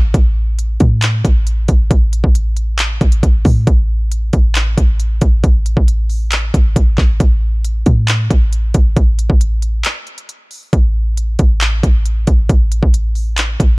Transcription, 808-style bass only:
Already playing: A1
0.14 A1
0.80 A2
1.25 A1
1.69 A1
1.91 A1
2.24 A1
3.01 A1
3.23 A1
3.45 A2
3.67 A1
4.33 A1
4.78 A1
5.22 A1
5.44 A1
5.77 A1
6.54 A1
6.76 A1
6.98 A1
7.20 A1
7.86 A2
8.30 A1
8.74 A1
8.97 A1
9.30 A1
10.73 A1
11.39 A1
11.83 A1
12.27 A1
12.49 A1
12.83 A1
13.60 A1

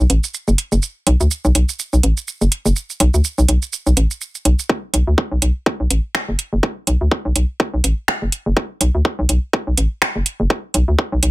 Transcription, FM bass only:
0.10 A1
0.48 F#1
0.72 F#1
1.07 B1
1.20 D2
1.45 B1
1.55 B1
1.93 B1
2.04 A1
2.41 F#1
2.65 F#1
3.00 B1
3.14 D2
3.38 B1
3.49 B1
3.87 B1
3.97 A1
4.45 B1
4.94 B1
5.07 D2
5.32 B1
5.42 B1
5.80 B1
5.91 A1
6.29 F#1
6.53 F#1
6.87 B1
7.01 D2
7.25 B1
7.36 B1
7.74 B1
7.84 A1
8.22 F#1
8.46 F#1
8.81 B1
8.95 D2
9.19 B1
9.29 B1
9.67 B1
9.78 A1
10.16 F#1
10.40 F#1
10.74 B1
10.88 D2
11.12 B1
11.23 B1

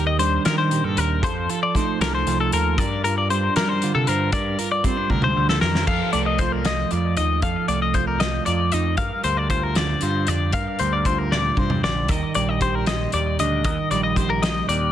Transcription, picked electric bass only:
Already playing: D#2
0.46 D#3
0.84 G2
0.97 D#2
1.23 F2
2.00 C2
2.27 C2
2.53 D#2
2.78 G2
3.56 G3
3.95 C3
4.08 G2
4.33 G2
5.10 D2
5.37 D2
5.63 F2
5.88 F2
6.14 C2
6.92 F2
7.18 D#2
7.43 F2
7.69 C2
8.47 F2
8.73 F2
8.98 G2
9.25 D2
10.03 G2
10.28 F2
10.53 G2
10.80 D2
11.57 G2
11.84 A#1
12.10 D#2
12.36 A#1
13.14 D#2
13.39 D2
13.65 D#2
13.91 A#1
14.69 D#2

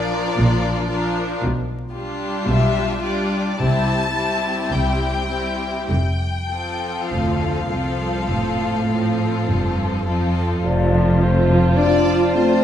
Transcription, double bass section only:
Already playing: A#1
0.40 A#1
1.45 B1
2.48 B1
3.61 C2
4.72 C2
5.90 F1
7.11 F1
8.31 F1
9.49 F1
10.64 F1

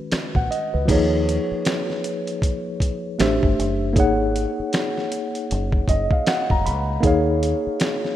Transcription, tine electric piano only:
Already playing: D#3 G#3 C#4 F#4
0.36 F#5
0.51 D#5
0.74 B4
0.85 F3 A#3 D#4
0.90 G#4 C#5
3.19 A3 D4 G4 C5 E5
3.93 A#3 D#4 G#4
3.99 C#5 F#5
5.89 D#5
6.12 F5
6.28 F#5
6.51 A#5
6.66 B5
7.01 A#3 D#4 G#4
7.06 C#5 F5

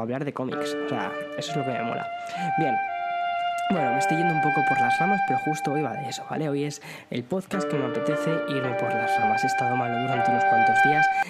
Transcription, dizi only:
0.55 D5
1.47 F5
2.37 G5
2.87 F5
3.77 G5
7.55 D5
8.67 G5
9.72 G5
9.79 F5
10.15 G5

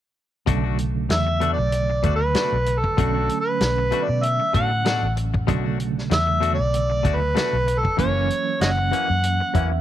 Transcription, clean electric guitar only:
0.46 B2 A3 D4 F#4
0.64 A3 D4 F#4
0.78 muted clean electric guitar stroke
1.09 muted clean electric guitar stroke
1.27 muted clean electric guitar stroke
1.40 B2 A3 D4 F#4
1.58 muted clean electric guitar stroke
1.90 muted clean electric guitar stroke
2.03 B2 A3 D4 F#4
2.21 muted clean electric guitar stroke
2.35 B2 A3 D4 F#4
2.67 muted clean electric guitar stroke
2.84 muted clean electric guitar stroke
2.97 B2 A3 D4 F#4
3.14 A3 D4 F#4
3.29 muted clean electric guitar stroke
3.60 muted clean electric guitar stroke
3.78 muted clean electric guitar stroke
3.91 B2 A3 D4 F#4
4.09 muted clean electric guitar stroke
4.40 muted clean electric guitar stroke
4.53 B2 A3 D4 F#4
4.71 muted clean electric guitar stroke
4.85 B2 A3 D4 F#4
5.17 muted clean electric guitar stroke
5.34 muted clean electric guitar stroke
5.47 B2 A3 D4 F#4
5.64 A3 D4 F#4
5.79 muted clean electric guitar stroke
6.10 muted clean electric guitar stroke
6.27 muted clean electric guitar stroke
6.41 B2 A3 D4 F#4
6.58 muted clean electric guitar stroke
6.90 muted clean electric guitar stroke
7.03 B2 A3 D4 F#4
7.21 muted clean electric guitar stroke
7.35 B2 A3 D4 F#4
7.66 muted clean electric guitar stroke
7.84 muted clean electric guitar stroke
7.97 F#2 E3 A#3 C#4
8.15 E3 A#3 C#4
8.29 muted clean electric guitar stroke
8.60 muted clean electric guitar stroke
8.78 muted clean electric guitar stroke
8.92 F#2 E3 A#3 C#4
9.09 muted clean electric guitar stroke
9.40 muted clean electric guitar stroke
9.54 F#2 E3 A#3 C#4
9.72 muted clean electric guitar stroke

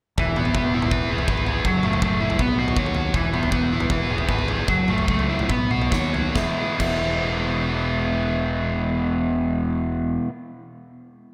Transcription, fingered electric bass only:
0.18 E1
0.55 E1
0.91 E1
1.08 E1
1.28 G#1
1.64 F#1
1.83 F#1
2.02 F#1
2.39 B1
2.56 B1
2.77 D#2
3.14 E1
3.51 E1
3.90 E1
4.09 E1
4.29 G#1
4.68 F#1
4.88 F#1
5.08 C#2
5.49 B1
5.71 B1
5.92 D#2
6.35 E1
6.79 E1

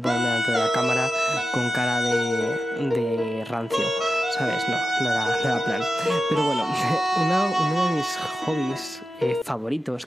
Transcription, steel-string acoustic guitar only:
0.04 F#2 E4
0.55 A#4
0.81 F#2
1.33 E4
1.61 F#2
2.11 A#4
2.40 F#2 E4
2.90 A#4
3.17 F#2 E4
3.70 A#4
3.96 F#2
4.47 E4
4.75 F#2
5.26 A#4
5.54 F#2 E4
6.05 A#4
6.32 F#2 E4
6.85 E4
7.12 F#2
7.63 E4
7.90 F#2
8.42 E4
8.69 F#2 E4
9.21 A#4

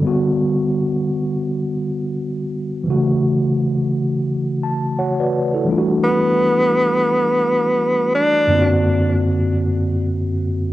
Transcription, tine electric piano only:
0.00 D3 G3
0.05 B3 F#4
2.84 E3 G3
2.88 C#3 F#4
2.92 A3
4.63 A5
4.99 F#4 C#5 F#5
5.20 F#4 B4 D5
5.54 E4 A4
5.65 E3 G3 A3
5.69 D4 F4
5.78 F#4
8.47 F#2 D3 A#3
8.52 C4 F4
8.60 F#4

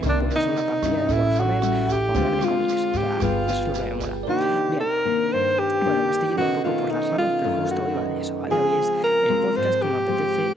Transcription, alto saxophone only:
0.09 D4
0.36 D#4
1.13 E4
1.39 F#4
1.92 G4
2.45 F4
2.97 G4
3.24 F4
4.30 G4
4.80 A#4
5.33 C5
5.59 G4
6.37 F#4
6.64 F4
6.91 D#4
7.18 F4
7.71 F#4
8.51 G#4
9.04 A#4
9.56 C5
9.82 G4

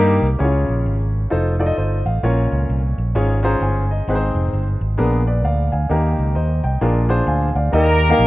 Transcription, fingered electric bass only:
Already playing: G2
0.22 C2
0.40 C#2
0.69 A#1
0.86 G#1
1.32 F1
1.78 G1
2.06 A1
2.23 A#1
2.52 C#2
2.69 C2
2.98 A#1
3.15 G#1
3.61 G1
4.08 G#1
4.35 F1
4.53 G1
4.81 G#1
4.99 A#1
5.45 D2
5.73 D2
5.90 D#2
6.19 C#2
6.36 D#2
6.64 C2
6.81 A#1
7.27 D2
7.55 D2
7.73 D#2
8.19 A#1

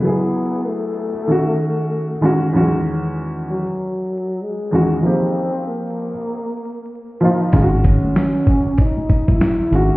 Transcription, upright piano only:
0.02 F#3 B3 E4
0.07 G#4
1.27 D#3 C#4 G#4
1.31 F#4
2.21 D#3 G#3 C#4
2.25 F#4
2.53 E2 D#3 F#3 C#4
2.57 F#4
2.61 G#3
4.71 E2 D#3 G#3 C#4 F#4
5.02 F3 A#3 D#4
5.06 G4
7.21 F3 A#3 D#4
7.25 F4
7.52 D#3 G#3 C#4 F4
7.63 F#4
9.71 D#3 G#3 C#4 F#4

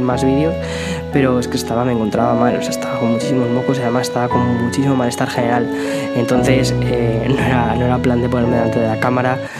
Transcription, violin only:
0.10 C#5
0.61 B4
1.12 A4
1.63 G#4
2.13 B4
2.67 C#5
3.20 B4
4.30 A4
4.82 G#4
5.33 A4
5.84 C#5
6.33 B4
6.85 A4
7.37 G#4
7.93 B4
8.48 C#5

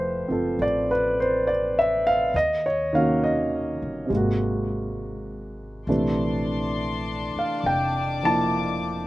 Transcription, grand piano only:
Already playing: F3 A3 E4 G4 B4 C5
0.28 C4 F4 A4
0.62 D5
0.91 B4
1.20 C5
1.47 D5
1.79 E5
2.07 F5
2.36 D#5
2.66 C#5
2.93 D#3 A#3 C#4 F5
2.97 F#4
3.24 D#5
4.06 C3
4.10 G#3 A#3
4.16 F#4
5.89 C3 E3 A3 D4
7.39 F5
7.66 G5
8.23 F3 A#3 E4 A5

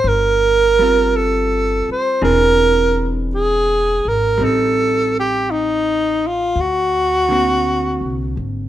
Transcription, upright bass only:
0.04 G1
1.89 muted upright bass stroke
2.22 E1
4.05 G#1
4.39 A1
6.55 D2
8.01 C2
8.37 G#1

